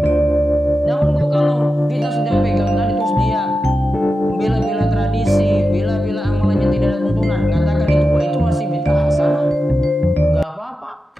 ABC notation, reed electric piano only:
X:1
M:4/4
L:1/8
Q:"Swing 16ths" 1/4=92
K:Dm
V:1 name="Reed electric piano"
[D,DFc]3 z [D,DFd]3 [G,DFc]- | [G,DFc]2 z2 [G,DFA]3 z | [G,DFc]3 z [G,DFc]3 z | [D,DFc]3 z [D,DFc]3 z |]